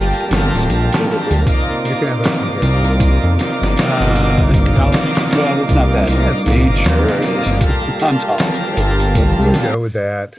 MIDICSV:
0, 0, Header, 1, 5, 480
1, 0, Start_track
1, 0, Tempo, 769231
1, 912, Time_signature, 4, 2, 24, 8
1, 6082, End_track
2, 0, Start_track
2, 0, Title_t, "Violin section"
2, 0, Program_c, 0, 48
2, 0, Note_on_c, 0, 58, 74
2, 0, Note_on_c, 0, 67, 84
2, 0, Note_on_c, 0, 79, 75
2, 0, Note_on_c, 0, 81, 90
2, 884, Note_off_c, 0, 67, 0
2, 884, Note_off_c, 0, 81, 0
2, 890, Note_off_c, 0, 79, 0
2, 912, Note_on_c, 0, 86, 93
2, 916, Note_on_c, 0, 63, 80
2, 918, Note_on_c, 0, 77, 72
2, 4727, Note_off_c, 0, 86, 0
2, 4729, Note_off_c, 0, 63, 0
2, 4745, Note_on_c, 0, 81, 88
2, 4749, Note_on_c, 0, 67, 81
2, 6082, Note_off_c, 0, 58, 0
2, 6082, Note_off_c, 0, 67, 0
2, 6082, Note_off_c, 0, 77, 0
2, 6082, Note_off_c, 0, 81, 0
2, 6082, End_track
3, 0, Start_track
3, 0, Title_t, "Tonewheel organ"
3, 0, Program_c, 1, 16
3, 0, Note_on_c, 1, 55, 75
3, 0, Note_on_c, 1, 65, 68
3, 0, Note_on_c, 1, 69, 71
3, 0, Note_on_c, 1, 70, 83
3, 157, Note_off_c, 1, 55, 0
3, 166, Note_off_c, 1, 65, 0
3, 175, Note_off_c, 1, 69, 0
3, 175, Note_on_c, 1, 55, 78
3, 184, Note_off_c, 1, 70, 0
3, 194, Note_on_c, 1, 65, 76
3, 212, Note_on_c, 1, 69, 74
3, 229, Note_on_c, 1, 70, 91
3, 879, Note_off_c, 1, 55, 0
3, 889, Note_off_c, 1, 65, 0
3, 893, Note_on_c, 1, 48, 82
3, 898, Note_off_c, 1, 69, 0
3, 906, Note_on_c, 1, 58, 67
3, 907, Note_off_c, 1, 70, 0
3, 920, Note_on_c, 1, 63, 70
3, 931, Note_on_c, 1, 65, 73
3, 948, Note_on_c, 1, 74, 83
3, 2078, Note_off_c, 1, 48, 0
3, 2085, Note_off_c, 1, 58, 0
3, 2089, Note_on_c, 1, 48, 81
3, 2092, Note_off_c, 1, 63, 0
3, 2098, Note_off_c, 1, 65, 0
3, 2103, Note_on_c, 1, 58, 77
3, 2106, Note_off_c, 1, 74, 0
3, 2116, Note_on_c, 1, 63, 73
3, 2129, Note_on_c, 1, 65, 74
3, 2144, Note_on_c, 1, 74, 88
3, 2796, Note_off_c, 1, 48, 0
3, 2803, Note_off_c, 1, 58, 0
3, 2810, Note_off_c, 1, 63, 0
3, 2813, Note_on_c, 1, 48, 75
3, 2817, Note_off_c, 1, 65, 0
3, 2824, Note_off_c, 1, 74, 0
3, 2826, Note_on_c, 1, 58, 67
3, 2840, Note_on_c, 1, 63, 71
3, 2854, Note_on_c, 1, 65, 76
3, 2866, Note_on_c, 1, 74, 83
3, 3998, Note_off_c, 1, 48, 0
3, 4005, Note_off_c, 1, 58, 0
3, 4012, Note_off_c, 1, 63, 0
3, 4019, Note_off_c, 1, 65, 0
3, 4025, Note_off_c, 1, 74, 0
3, 4155, Note_on_c, 1, 48, 85
3, 4167, Note_on_c, 1, 58, 80
3, 4181, Note_on_c, 1, 63, 77
3, 4195, Note_on_c, 1, 65, 79
3, 4207, Note_on_c, 1, 74, 97
3, 4719, Note_off_c, 1, 48, 0
3, 4725, Note_off_c, 1, 58, 0
3, 4727, Note_on_c, 1, 55, 76
3, 4732, Note_off_c, 1, 63, 0
3, 4739, Note_off_c, 1, 65, 0
3, 4745, Note_off_c, 1, 74, 0
3, 4748, Note_on_c, 1, 65, 66
3, 4766, Note_on_c, 1, 69, 71
3, 4784, Note_on_c, 1, 70, 87
3, 5916, Note_off_c, 1, 55, 0
3, 5926, Note_off_c, 1, 65, 0
3, 5930, Note_on_c, 1, 55, 86
3, 5935, Note_off_c, 1, 69, 0
3, 5944, Note_off_c, 1, 70, 0
3, 5948, Note_on_c, 1, 65, 75
3, 5967, Note_on_c, 1, 69, 76
3, 5983, Note_on_c, 1, 70, 85
3, 6082, Note_off_c, 1, 55, 0
3, 6082, Note_off_c, 1, 65, 0
3, 6082, Note_off_c, 1, 69, 0
3, 6082, Note_off_c, 1, 70, 0
3, 6082, End_track
4, 0, Start_track
4, 0, Title_t, "Detuned saw bass"
4, 0, Program_c, 2, 39
4, 0, Note_on_c, 2, 31, 95
4, 77, Note_off_c, 2, 31, 0
4, 193, Note_on_c, 2, 31, 105
4, 316, Note_off_c, 2, 31, 0
4, 338, Note_on_c, 2, 26, 90
4, 422, Note_off_c, 2, 26, 0
4, 435, Note_on_c, 2, 34, 80
4, 557, Note_off_c, 2, 34, 0
4, 815, Note_on_c, 2, 38, 96
4, 901, Note_off_c, 2, 38, 0
4, 1636, Note_on_c, 2, 36, 101
4, 1988, Note_off_c, 2, 36, 0
4, 2017, Note_on_c, 2, 41, 98
4, 2102, Note_off_c, 2, 41, 0
4, 2256, Note_on_c, 2, 31, 85
4, 2342, Note_off_c, 2, 31, 0
4, 2497, Note_on_c, 2, 31, 79
4, 3055, Note_off_c, 2, 31, 0
4, 3552, Note_on_c, 2, 36, 100
4, 3768, Note_off_c, 2, 36, 0
4, 3794, Note_on_c, 2, 36, 108
4, 3917, Note_off_c, 2, 36, 0
4, 4032, Note_on_c, 2, 36, 102
4, 4156, Note_off_c, 2, 36, 0
4, 4173, Note_on_c, 2, 31, 85
4, 4260, Note_off_c, 2, 31, 0
4, 4275, Note_on_c, 2, 39, 79
4, 4397, Note_off_c, 2, 39, 0
4, 4654, Note_on_c, 2, 31, 93
4, 4740, Note_off_c, 2, 31, 0
4, 5474, Note_on_c, 2, 31, 105
4, 5827, Note_off_c, 2, 31, 0
4, 5856, Note_on_c, 2, 36, 98
4, 5941, Note_off_c, 2, 36, 0
4, 6082, End_track
5, 0, Start_track
5, 0, Title_t, "Drums"
5, 194, Note_on_c, 9, 42, 81
5, 204, Note_on_c, 9, 38, 102
5, 256, Note_off_c, 9, 42, 0
5, 267, Note_off_c, 9, 38, 0
5, 347, Note_on_c, 9, 38, 33
5, 409, Note_off_c, 9, 38, 0
5, 436, Note_on_c, 9, 42, 62
5, 499, Note_off_c, 9, 42, 0
5, 578, Note_on_c, 9, 42, 80
5, 588, Note_on_c, 9, 38, 103
5, 640, Note_off_c, 9, 42, 0
5, 651, Note_off_c, 9, 38, 0
5, 687, Note_on_c, 9, 38, 33
5, 750, Note_off_c, 9, 38, 0
5, 817, Note_on_c, 9, 42, 60
5, 879, Note_off_c, 9, 42, 0
5, 915, Note_on_c, 9, 36, 109
5, 916, Note_on_c, 9, 42, 82
5, 977, Note_off_c, 9, 36, 0
5, 978, Note_off_c, 9, 42, 0
5, 1156, Note_on_c, 9, 42, 71
5, 1218, Note_off_c, 9, 42, 0
5, 1397, Note_on_c, 9, 42, 81
5, 1407, Note_on_c, 9, 38, 110
5, 1459, Note_off_c, 9, 42, 0
5, 1470, Note_off_c, 9, 38, 0
5, 1636, Note_on_c, 9, 42, 67
5, 1699, Note_off_c, 9, 42, 0
5, 1775, Note_on_c, 9, 42, 43
5, 1838, Note_off_c, 9, 42, 0
5, 1873, Note_on_c, 9, 42, 91
5, 1874, Note_on_c, 9, 36, 112
5, 1936, Note_off_c, 9, 36, 0
5, 1936, Note_off_c, 9, 42, 0
5, 2116, Note_on_c, 9, 42, 67
5, 2126, Note_on_c, 9, 38, 43
5, 2178, Note_off_c, 9, 42, 0
5, 2189, Note_off_c, 9, 38, 0
5, 2267, Note_on_c, 9, 38, 50
5, 2330, Note_off_c, 9, 38, 0
5, 2354, Note_on_c, 9, 42, 83
5, 2365, Note_on_c, 9, 38, 116
5, 2417, Note_off_c, 9, 42, 0
5, 2427, Note_off_c, 9, 38, 0
5, 2508, Note_on_c, 9, 38, 43
5, 2570, Note_off_c, 9, 38, 0
5, 2593, Note_on_c, 9, 42, 65
5, 2655, Note_off_c, 9, 42, 0
5, 2734, Note_on_c, 9, 36, 92
5, 2796, Note_off_c, 9, 36, 0
5, 2832, Note_on_c, 9, 36, 109
5, 2833, Note_on_c, 9, 42, 83
5, 2894, Note_off_c, 9, 36, 0
5, 2895, Note_off_c, 9, 42, 0
5, 2973, Note_on_c, 9, 36, 88
5, 3035, Note_off_c, 9, 36, 0
5, 3073, Note_on_c, 9, 42, 79
5, 3083, Note_on_c, 9, 38, 111
5, 3135, Note_off_c, 9, 42, 0
5, 3146, Note_off_c, 9, 38, 0
5, 3215, Note_on_c, 9, 42, 76
5, 3226, Note_on_c, 9, 38, 109
5, 3278, Note_off_c, 9, 42, 0
5, 3288, Note_off_c, 9, 38, 0
5, 3313, Note_on_c, 9, 42, 80
5, 3324, Note_on_c, 9, 38, 112
5, 3376, Note_off_c, 9, 42, 0
5, 3386, Note_off_c, 9, 38, 0
5, 3550, Note_on_c, 9, 42, 69
5, 3551, Note_on_c, 9, 36, 95
5, 3613, Note_off_c, 9, 36, 0
5, 3613, Note_off_c, 9, 42, 0
5, 3790, Note_on_c, 9, 42, 84
5, 3852, Note_off_c, 9, 42, 0
5, 4032, Note_on_c, 9, 42, 66
5, 4042, Note_on_c, 9, 38, 45
5, 4094, Note_off_c, 9, 42, 0
5, 4105, Note_off_c, 9, 38, 0
5, 4270, Note_on_c, 9, 42, 94
5, 4281, Note_on_c, 9, 38, 126
5, 4332, Note_off_c, 9, 42, 0
5, 4343, Note_off_c, 9, 38, 0
5, 4421, Note_on_c, 9, 38, 49
5, 4483, Note_off_c, 9, 38, 0
5, 4508, Note_on_c, 9, 42, 64
5, 4519, Note_on_c, 9, 38, 45
5, 4570, Note_off_c, 9, 42, 0
5, 4581, Note_off_c, 9, 38, 0
5, 4659, Note_on_c, 9, 38, 35
5, 4722, Note_off_c, 9, 38, 0
5, 4747, Note_on_c, 9, 42, 88
5, 4749, Note_on_c, 9, 36, 104
5, 4809, Note_off_c, 9, 42, 0
5, 4811, Note_off_c, 9, 36, 0
5, 4990, Note_on_c, 9, 42, 71
5, 5052, Note_off_c, 9, 42, 0
5, 5231, Note_on_c, 9, 42, 80
5, 5241, Note_on_c, 9, 38, 107
5, 5293, Note_off_c, 9, 42, 0
5, 5304, Note_off_c, 9, 38, 0
5, 5473, Note_on_c, 9, 42, 66
5, 5536, Note_off_c, 9, 42, 0
5, 5616, Note_on_c, 9, 42, 44
5, 5678, Note_off_c, 9, 42, 0
5, 5711, Note_on_c, 9, 42, 89
5, 5712, Note_on_c, 9, 36, 110
5, 5773, Note_off_c, 9, 42, 0
5, 5774, Note_off_c, 9, 36, 0
5, 5953, Note_on_c, 9, 42, 68
5, 5963, Note_on_c, 9, 38, 44
5, 6015, Note_off_c, 9, 42, 0
5, 6026, Note_off_c, 9, 38, 0
5, 6082, End_track
0, 0, End_of_file